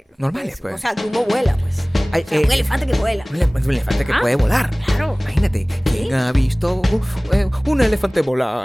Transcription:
0.97 snare medium
1.13 snare medium
1.29 snare medium
1.45 2.21 F1 medium
1.45 kick medium
1.45 snare soft
1.78 snare soft
1.95 kick medium
1.95 snare loud
1.95 hi-hat pedal medium
2.27 snare soft
2.35 snare soft
2.44 3.19 C2 medium
2.44 kick loud
2.44 snare soft
2.76 snare soft
2.93 kick medium
2.93 snare medium
2.93 hi-hat pedal medium
3.25 snare soft
3.34 snare soft
3.42 4.17 A#1 medium
3.42 kick medium
3.42 snare soft
3.74 snare soft
3.90 kick medium
3.90 snare medium
3.90 hi-hat pedal medium
4.22 snare soft
4.31 snare soft
4.39 4.81 A1 medium
4.39 kick loud
4.39 snare soft
4.72 snare soft
4.88 5.30 G1 medium
4.88 kick medium
4.88 snare loud
4.88 hi-hat pedal medium
5.20 snare soft
5.28 snare soft
5.37 6.13 F1 medium
5.37 kick loud
5.37 snare soft
5.70 snare soft
5.86 kick medium
5.86 snare loud
5.86 hi-hat pedal medium
6.18 snare soft
6.27 snare soft
6.35 6.77 A1 medium
6.35 kick loud
6.35 snare soft
6.67 snare soft
6.84 7.25 A#1 medium
6.84 kick medium
6.84 snare loud
6.84 hi-hat pedal medium
7.16 snare soft
7.25 snare soft
7.32 8.08 C2 medium
7.32 kick loud
7.32 snare soft
7.65 snare soft
7.82 kick medium
7.82 snare medium
7.82 hi-hat pedal medium
8.14 snare soft
8.22 snare soft

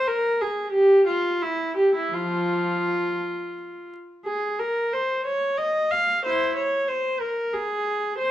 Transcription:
0.08 0.39 A#4 medium
0.41 0.73 G#4 medium
0.72 1.05 G4 medium
1.07 1.40 F4 medium
1.42 1.76 E4 medium
1.77 1.94 G4 medium
1.95 2.12 E4 medium
2.13 3.16 F3 medium
2.13 3.92 F4 medium
4.25 4.56 G#4 medium
4.59 4.92 A#4 medium
4.93 5.26 C5 medium
5.25 5.58 C#5 medium
5.57 5.91 D#5 medium
5.91 6.23 F5 medium
6.25 6.55 E4 medium
6.25 6.56 C5 medium
6.56 6.87 C#5 medium
6.88 7.20 C5 medium
7.20 7.53 A#4 medium
7.53 8.17 G#4 medium
8.18 8.31 C5 medium

